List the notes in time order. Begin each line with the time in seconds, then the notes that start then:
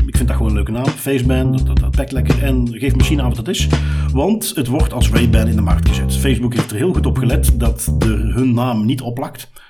0.15 C2, kick, closed hi-hat
0.49 closed hi-hat
0.74 muted fingered electric bass stroke
0.85 snare, clap, closed hi-hat
1.23 D2, closed hi-hat
1.45 C3
1.58 C2, closed hi-hat
1.77 kick
1.93 kick, closed hi-hat
2.16 D2
2.29 A#1, snare, clap, closed hi-hat
2.66 closed hi-hat
2.88 A#1
3.00 C2, kick, closed hi-hat
3.35 closed hi-hat
3.39 muted fingered electric bass stroke
3.57 D2, closed hi-hat
3.70 snare, clap, closed hi-hat
4.08 closed hi-hat
4.44 closed hi-hat
4.79 muted fingered electric bass stroke, kick, closed hi-hat
5.01 A1, kick
5.15 E2, snare, clap, closed hi-hat
5.33 kick
5.52 closed hi-hat
5.70 kick, closed hi-hat
5.86 C2, kick, closed hi-hat
6.21 closed hi-hat
6.45 muted fingered electric bass stroke
6.56 snare, clap, closed hi-hat
6.94 D2, closed hi-hat
7.16 C3
7.29 C2, closed hi-hat
7.48 kick
7.65 kick, closed hi-hat
7.87 D2
8.01 A#1, snare, clap, closed hi-hat
8.38 closed hi-hat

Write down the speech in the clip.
Ik vind dat gewoon een leuke naam. Faceban, dat, dat, dat bekt lekker. En geef machine aan wat dat is. Want het wordt als Ray-Ban in de markt gezet. Facebook heeft er heel goed op gelet dat er hun naam niet oplakt.